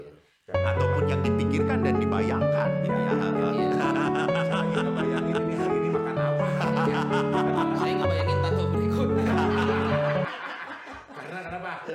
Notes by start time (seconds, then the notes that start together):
0.54 F#2 C#5
0.77 C#3 B4
1.01 F#3 A4
1.24 A3 G#4
1.48 C#4
1.59 A4
1.71 A3
1.83 F#4
1.95 G#4
2.18 A4
2.41 D3 D5
2.65 F#3 C#5
2.88 A3 B4
3.11 D4 A4
3.35 G#4 D5
3.58 D4 F#4
3.83 E4
4.06 F#4
4.28 E3 C#5
4.52 G#3 B4
4.76 B3 A4
5.00 E4 G#4
5.23 E5
5.35 A4
5.46 E4
5.58 F#4
5.70 G#4
5.93 A4
6.16 D3 D5
6.39 F#3 C#5
6.63 A3 B4
6.86 D4 A4
7.10 G#4 D5
7.33 D4 F#4
7.57 E4
7.80 F#4
8.04 F#2 C#5
8.27 C#3 B4
8.51 F#3 A4
8.74 A3 G#4
8.98 C#4
9.09 A4
9.21 A3
9.33 F#4
9.44 G#4
9.68 A4
9.91 D3 D5
10.15 F#3 C#5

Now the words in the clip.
iya. Karena Ataupun yang dipikirkan dan dibayangkan gitu Ya, ya. ya, ya. Iya. memang saya lagi ngebayangin ini hari ini makan apa. Iya. Saya ngebayangin tato berikutnya. Karena kenapa?